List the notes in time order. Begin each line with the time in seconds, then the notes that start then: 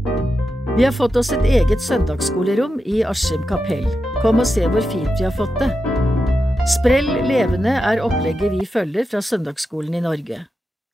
Already playing: G1
0.05 F3 A#3 D#4 G4 D#5
0.17 B1
0.39 C5
0.48 C2
0.67 F3 A#3 D#4 G4
0.79 G#1
1.09 G1
1.28 F3 A#3 D#4 G4 D#5
1.40 F1
1.60 C5
1.70 F2
1.88 F3 A#3 D#4 G4
2.00 D#2
2.19 D3 G3 C4 G4
2.92 D#2
3.22 F2 C5
3.52 G2 D5
3.83 D2 A#4
4.04 C5
4.13 C2 D5
4.32 D3 G3 C4 E4
4.44 A#1
4.63 D3 G3 C4 E4
4.74 A1 D5
5.05 G1 E5
5.35 F1 C5
5.56 D5
5.66 A1 E5
5.84 D3 G3 C4 E4
5.96 B1
6.16 D3 G3 C4 E4
6.26 C2 E5
6.57 C#2 F5
6.88 F2 C#5
6.98 C#2
7.07 A#1 C#3 F#3 B3 E4 D#5
7.18 A2 E5
7.37 C#3 F#3 B3 E4
7.48 F#2
7.78 G#2 F5
8.09 F2 C3 F3 A#3 D#4 G5
8.39 D#2 D#5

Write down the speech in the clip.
Vi har fått oss et eget søndagsskolerom i Askim kapell, kom og se hvor fint vi har fått det. Sprell levende er opplegget vi følger fra søndagsskolen i Norge.